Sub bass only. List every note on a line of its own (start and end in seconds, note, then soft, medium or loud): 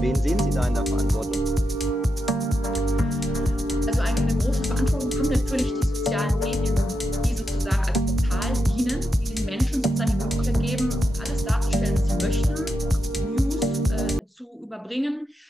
0.15 0.80 G1 medium
0.86 1.27 G1 loud
1.33 1.74 D1 loud
1.81 1.89 G1 medium
2.75 3.16 G1 medium
3.22 3.63 D1 medium
3.70 3.85 F1 loud
3.93 4.58 G1 loud
4.64 5.05 G1 loud
5.11 5.52 D1 loud
5.59 5.67 G1 medium
6.53 6.94 G1 medium
7.00 7.41 D1 medium
7.48 7.63 F1 loud
7.71 8.36 G1 loud
8.42 8.83 G1 loud
8.89 9.30 D1 loud
9.37 9.44 G1 medium
10.31 10.72 G1 loud
10.78 11.19 D1 medium
11.26 11.41 F1 loud
11.49 12.14 G1 loud
12.20 12.61 G1 loud
12.67 13.08 D1 loud
13.14 13.22 G1 medium
14.09 14.19 G1 loud